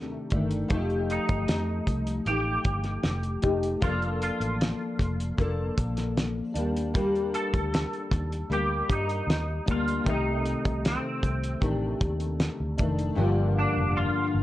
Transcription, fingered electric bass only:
Already playing: D#2
0.32 G1
0.70 F1
1.29 G1
1.48 F2
1.87 C2
2.26 A1
2.65 G1
3.04 F1
3.44 F1
3.82 F1
4.40 A1
4.99 F1
5.38 F1
5.77 A#1
6.55 D#2
7.53 D2
8.11 D#2
8.50 D2
8.90 G2
9.27 D#2
9.68 D2
10.06 C2
10.65 C2
11.23 C2
11.61 A1
12.01 D#2
12.60 D2
12.79 F1
13.18 G1
13.77 F1
14.34 G1

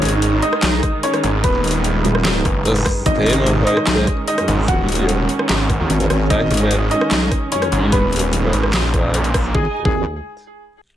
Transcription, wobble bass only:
0.63 B1
2.05 D#1
3.06 G#1
3.87 B1
5.90 G#1
6.10 G#1
6.30 G#1
7.11 B1
9.55 G#1
9.85 G#1

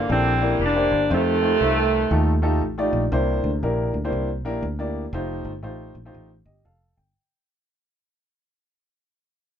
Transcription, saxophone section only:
Already playing: D3
0.09 E3 G3 C4
0.61 G3 A#3 D4
1.12 C3 D#3 A3

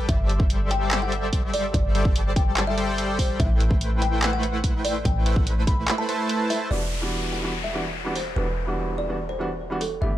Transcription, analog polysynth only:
0.09 G3 G4 A4 C5 E5
0.91 G3 G4 A4 C5 D5 E5
1.43 G3 G4 A4 C5 D5 E5
1.95 G3 G4 A4 C5 D5 E5
2.05 G3 A4 E5
2.15 G3 G4 A4 C5 D5 A5
2.78 G3 G4 A4 C5 D5 G5
3.40 E4
4.22 A3 E4 B4 C5 F#5
4.74 A3 E4 B4 C5 G5
5.26 A3 E4 B4 C5 G5
5.36 A3 E4 B4 C5 F#5
5.47 A3 E4 B4 C5 B5
6.09 A3 E4 B4 C5 A5

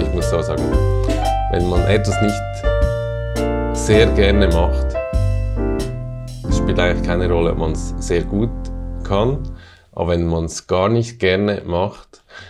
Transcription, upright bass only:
Already playing: C2
0.20 A#1
0.73 G1
1.59 F1
1.76 G1
2.64 G#1
2.81 A#1
3.92 C2
4.92 muted upright bass stroke
5.13 G1
5.79 E1
6.50 F1

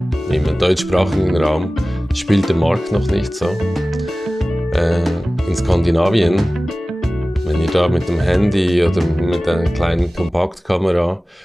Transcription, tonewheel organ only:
0.13 F#4
0.79 E4
1.44 D4
2.10 D4
2.44 E4
2.76 F#4
3.42 A4
5.05 D4
5.38 E4
6.03 F#4
6.70 A4
7.02 F#4
7.35 F#4
8.01 A4
9.01 F#4
9.34 A4

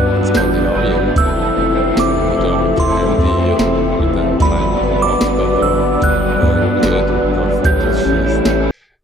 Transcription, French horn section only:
Already playing: B3 F#4 B4 D5
1.16 C4 E4 A4 E5
4.39 B3 F#4 B4 D5
7.64 A3 E4 G4 C#5

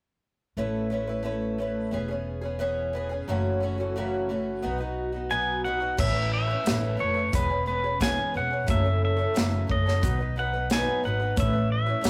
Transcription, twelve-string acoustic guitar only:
0.57 A3 C#4 E4 B4
0.90 A3 C#4 E4 B4
1.07 C#4 E4 B4
1.23 A3 C#4 E4 B4
1.58 A3 C#4 E4 B4
1.91 E3 B3 C#4 G#4
2.08 C#4 G#4
2.13 B3
2.41 B3 C#4 G#4
2.59 E3 B3 C#4 G#4
2.93 E3 B3 C#4 G#4
3.09 B3 C#4 G#4
3.28 F#2 C#3 E3 A3 C#4 F#4
3.60 E3 A3 C#4 F#4
3.78 E3 A3 C#4 F#4
3.96 F#2 C#3 E3 A3 C#4 F#4
4.29 E3 A3 C#4 F#4
4.62 B2 F#3 B3 D#4 F#4
4.78 B3 D#4 F#4
5.12 B3 D#4 F#4
5.30 B2 F#3 B3 D#4 F#4
5.65 F#3 B3 D#4 F#4
5.80 B3 D#4 F#4
5.97 A3 C#4 E4 B4
6.13 C#4 E4 B4
6.48 C#4 E4 B4
6.64 A3 C#4 E4 B4
6.97 A3 C#4 E4 B4
7.14 E4 B4
7.19 C#4
7.32 E3 G#3 B3 C#4 G#4
7.49 B3 C#4 G#4
7.66 G#3 B3 C#4 G#4
7.84 B3 C#4 G#4
8.00 E3 G#3 B3 C#4 G#4
8.34 G#3 B3 C#4 G#4
8.50 B3 C#4 G#4
8.67 F#2 C#3 E3 A3 C#4 A4
8.84 E3 A3 C#4 A4
9.17 A3 C#4 A4
9.21 E3
9.34 F#2 C#3 E3 A3 C#4 A4
9.67 E3 A3 C#4 A4
9.86 E3 A3 C#4 A4
10.01 B2 F#3 B3 D#4 B4
10.18 B3 D#4 B4
10.36 F#3 B3 D#4 B4
10.53 B3 D#4 B4
10.70 B2 F#3 B3 D#4 B4
11.04 F#3 B3 D#4 B4
11.20 B3 D#4 B4
11.36 A3 C#4 E4 B4
11.53 E4 B4
11.57 C#4
11.86 C#4 E4 B4
12.01 A3 C#4 E4 B4

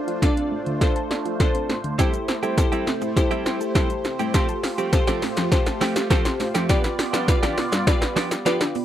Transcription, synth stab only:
0.22 D4 F4 A4 D5
0.81 D4 F4 A4 C5
1.40 D4 F4 A4 C5
1.99 E4 G4 A4 C5
2.58 E4 G4 A4 C5
3.17 E4 G4 A4 C5
3.75 E4 G4 A4 C5
4.34 F4 G4 A4 C5
4.93 F4 G4 A4 C5
5.52 F4 G4 A4 C5
6.10 F4 G4 A4 C5
6.69 F4 G4 B4 D5
7.28 F4 G4 B4 D5
7.87 F4 G4 B4 D5
8.46 F4 G4 B4 D5

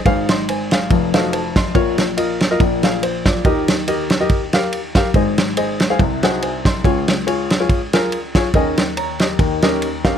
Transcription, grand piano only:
0.06 G#1 G#2 G#4 C5 F5
0.30 D#5 C6
0.49 C5 G#5
0.72 G#4 F5
0.90 F1 F2
1.14 D#4 F#4 A4 C5 F5
1.33 C5 A5
1.57 D#5 C6
1.75 A#1 A#2 F4 A#4 C#5
2.17 F4 A#4 D#5
2.51 F4 A#4 D#5
2.60 A#1 A#2
2.84 G#4 F5
3.03 C5
3.26 F4 D5
3.45 D#2 D#3 G4 A#4 D#5
3.88 G4 A#4 D#5
4.20 G4 A#4 D#5
4.54 G4 A#4 F5
4.96 G4 A#4 F5
5.15 G#1 G#2 G#4 C5 D#5
5.57 G#4 C5 D#5
5.90 G#4 C5 F5
5.99 C2 C3
6.24 D#4 F#4 G#4 C5 F#5
6.42 C5 G#5
6.66 D#5 C6
6.85 C#2 C#3 F4 G#4 C#5
7.27 F4 G#4 C#5
7.60 F4 G#4 C#5
7.93 F4 G#4 A#4
8.35 F4 G#4 C#5
8.55 D#2 D#3 C#4 D#4 G#4 A#4 D#5
8.97 C#5 A#5
9.21 G4 D#5
9.39 D#2 D#3
9.63 C#4 D#4 G4 A#4 D#5
10.04 C#4 D#4 G4 A#4 F5

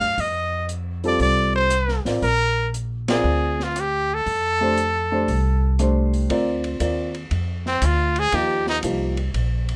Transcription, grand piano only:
1.04 G3 C4 F4 A4
2.06 C4 F4 A#4 D5
3.08 C4 F4 A#4 D5
4.61 A3 D4 G4 C5
5.12 A3 D4 G4 C5
5.79 A3 D4 G4 C5
6.29 C4 F4 A#4 D5
6.80 C4 F4 A#4 D5
8.33 F3 A#3 D#4 G4
8.83 F3 A#3 D#4 G4

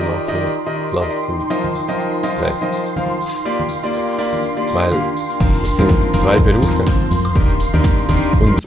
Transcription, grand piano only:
Already playing: D#3 G4 A#4 D5 D#5
0.28 D#3 G4 A#4 D5 D#5
0.66 D#3 G4 A#4 D5 D#5
1.01 G4 A#4 D5 D#5
1.50 F3 F4 A#4 C5 D#5
1.88 F3 F4 A#4 C5 D#5
2.23 F3 F4 A#4 C5 D#5
2.62 F3 F4 A#4 C5 D#5
2.97 F3 F4 A#4 C5 F5
3.45 A#3 F4 G4 A#4 D5
3.83 A#3 F4 G4 A#4 D5
4.18 A#3 F4 G4 A#4 D5
4.57 A#3 F4 G4 A#4 D5
4.92 A#3 F4 G4 A#4 F5
5.40 F3 C4 D#4 F4 A#4
5.79 F3 C4 D#4 F4 A#4
6.14 F3 C4 D#4 F4 A#4
6.52 F3 C4 D#4 F4 A#4
6.87 F3 C4 D#4 F4 C5
7.36 D#3 D4 D#4 G4 A#4
7.74 D#3 D4 D#4 G4 A#4
8.09 D#3 D4 D#4 G4 A#4
8.47 D#3 D4 D#4 G4 A#4

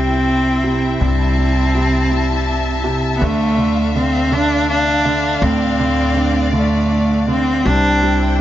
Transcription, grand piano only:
Already playing: C3 G3
0.64 C3
1.00 G2
1.38 G3
1.75 C3
2.11 G3
2.84 C3
3.21 D3
3.58 D3
3.96 D3
4.31 D3
5.05 D3
5.42 A2
5.79 D3
6.16 D3
6.53 D3
7.27 D3
7.65 C3
8.02 G3

